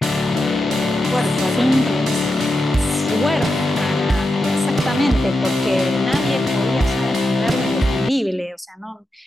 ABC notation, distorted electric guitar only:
X:1
M:4/4
L:1/8
Q:1/4=89
K:Dmix
V:1 name="Distorted electric guitar" clef=bass
[D,F,A,D] [D,F,A,D] [D,F,A,D] [D,F,A,D] [D,F,A,D] [D,F,A,D] [D,F,A,D] [D,F,A,D] | [G,,D,G,B,D] [G,,D,G,B,D] [G,,D,G,B,D] [G,,D,G,B,D] [G,,D,G,B,D] [G,,D,G,B,D] [G,,D,G,B,D] [C,G,CE] | [C,G,CE] [C,G,CE] [C,G,CE] [C,G,CE] [C,G,CE] [C,G,CE] [C,G,CE] [C,G,CE] |]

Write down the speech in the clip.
Eh, huérfana. Sin, huérfana, exactamente, porque nadie podía ya defender lo indefendible, o sea, no,